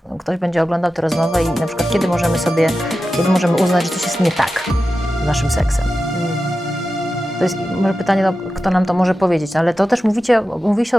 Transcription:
1.12 ambient pad A#2 D3 F3 D4 F4, synth pluck A#3, supersaw synth D5 F5, synth bell D5 D6, grand piano F5, kick, snare, closed hi-hat, riser, shaker
1.23 supersaw synth A#4, grand piano A#4, closed hi-hat, shaker
1.34 analog synth bass A#1, synth pluck D4, grand piano A#4, supersaw synth A#4, open hi-hat, shaker
1.45 synth pluck F4, supersaw synth F5 A5, grand piano A5, closed hi-hat, shaker
1.56 grand piano A#4, synth pluck A#4, supersaw synth A#4, kick, closed hi-hat, shaker
1.68 synth pluck F4, grand piano A#4, supersaw synth A#4, closed hi-hat, shaker
1.79 analog synth bass A#1, synth pluck D4, supersaw synth D5 F5, synth bell D5 D6, grand piano F5, snare, open hi-hat, shaker
1.90 synth pluck A#3, supersaw synth A#4, grand piano A#4, closed hi-hat, shaker
2.01 synth pluck D4, supersaw synth A#4, kick, snare, closed hi-hat, shaker
2.12 analog synth bass A#1, synth pluck F4, supersaw synth D5 F5, grand piano F5, closed hi-hat, shaker
2.24 analog synth bass A#1, grand piano A#4, supersaw synth A#4, synth pluck A#4, open hi-hat, shaker
2.35 grand piano A#4, supersaw synth A#4, snare, closed hi-hat, shaker
2.46 synth pluck F4, supersaw synth D5 F5, synth bell D5 D6, grand piano F5, kick, closed hi-hat, shaker
2.57 synth pluck D4, grand piano A#4, supersaw synth A#4, closed hi-hat, shaker
2.68 analog synth bass A#1, synth pluck A#3, supersaw synth A#4, grand piano A#4, snare, open hi-hat, shaker
2.80 synth pluck D4, supersaw synth C#5 F5, grand piano F5, closed hi-hat, shaker
2.91 ambient pad G#2 C#3 C#4, synth pluck F4, supersaw synth G#4, grand piano G#4, kick, snare, closed hi-hat, shaker
3.02 synth pluck G#4, supersaw synth C5 D#5, grand piano D#5, open hi-hat, shaker
3.13 analog synth bass C#2, synth pluck F4, grand piano G#4, supersaw synth G#4, synth bell D#5 D#6, snare, open hi-hat, shaker
3.24 synth pluck C#4, supersaw synth C#5 F5, grand piano F5, closed hi-hat, shaker
3.36 synth pluck G#3, grand piano G#4, supersaw synth G#4, kick, snare, closed hi-hat, shaker
3.47 synth pluck C#4, grand piano G#4, supersaw synth G#4, closed hi-hat, shaker
3.58 analog synth bass C#2, grand piano G#4, supersaw synth G#4, snare, open hi-hat, shaker
3.69 synth pluck F4, supersaw synth G4 D#5, grand piano D#5, closed hi-hat, shaker
3.80 ambient pad A#2 D#3 G3 D#4 G4, synth pluck G4, grand piano A#4, supersaw synth A#4, kick, snare, closed hi-hat, shaker
3.92 analog synth bass D#2, synth pluck D#4, supersaw synth A#4, snare, open hi-hat, shaker
4.03 analog synth bass D#2, synth pluck A#3, supersaw synth D5 F5, grand piano F5, snare, open hi-hat, shaker
4.14 synth pluck G3, grand piano A#4, supersaw synth A#4, snare, closed hi-hat, shaker
4.25 synth pluck A#3, grand piano A#4, supersaw synth A#4, kick, snare, closed hi-hat, shaker
4.31 snare
4.36 synth pluck D#4, supersaw synth D5 F5, grand piano F5, snare, closed hi-hat, shaker
4.42 snare
4.48 analog synth bass D#2, synth pluck G4, grand piano A#4, supersaw synth A#4, snare, open hi-hat, shaker
4.53 snare
4.59 synth pluck D#4, grand piano A#4, supersaw synth A#4, snare, closed hi-hat, shaker
4.64 snare
4.70 analog synth bass A#1, ambient pad A#2 D3 F3 D4 F4, synth pluck A#3, grand piano F5, supersaw synth F5, synth bell D6, kick
5.37 mid tom
5.48 floor tom
5.59 kick

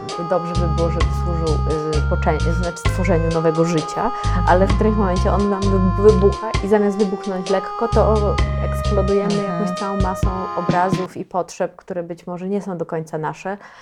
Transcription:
Already playing: melodica G4
0.09 melodica G#4, closed hi-hat
0.55 fingered electric bass C#2, closed hi-hat
0.78 closed hi-hat
1.00 fingered electric bass C#2, melodica G#4, kick, cross-stick, closed hi-hat
1.47 fingered electric bass C2, closed hi-hat
1.70 closed hi-hat
1.93 fingered electric bass C#2, melodica A#4, closed hi-hat
2.40 fingered electric bass A#1, closed hi-hat
2.63 closed hi-hat
2.85 fingered electric bass G#1, melodica C5, kick, cross-stick, closed hi-hat
3.31 melodica G#4, closed hi-hat
3.55 closed hi-hat
3.78 melodica G#4, closed hi-hat
4.24 fingered electric bass G#1, closed hi-hat
4.47 closed hi-hat
4.70 fingered electric bass A#1, melodica F4, kick, cross-stick, closed hi-hat
5.16 fingered electric bass C2, closed hi-hat
5.40 closed hi-hat
5.62 fingered electric bass G#1, melodica F4, closed hi-hat
6.08 fingered electric bass C2, closed hi-hat
6.32 closed hi-hat
6.54 melodica G4, kick, cross-stick, closed hi-hat
7.00 closed hi-hat
7.24 closed hi-hat
7.46 melodica G#4, closed hi-hat
7.92 fingered electric bass C#2, closed hi-hat
8.16 closed hi-hat
8.38 fingered electric bass C#2, melodica D#5, kick, cross-stick, closed hi-hat
8.85 fingered electric bass C2, closed hi-hat
9.08 closed hi-hat
9.30 melodica D#5, closed hi-hat
9.77 closed hi-hat
10.00 kick, closed hi-hat
10.23 melodica F4 G#4, kick
10.69 snare
10.92 snare

